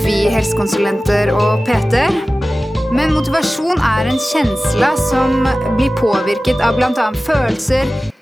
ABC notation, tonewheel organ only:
X:1
M:4/4
L:1/16
Q:"Swing 16ths" 1/4=89
K:Am
V:1 name="Tonewheel organ"
E G A4 G2 A2 G4 A2 | c2 c2 z4 d6 c2- | c6 d4 z6 |]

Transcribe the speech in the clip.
vi helsekonsulenter og PT-er. Men motivasjon er en kjensle som blir påvirket av bl.a. følelser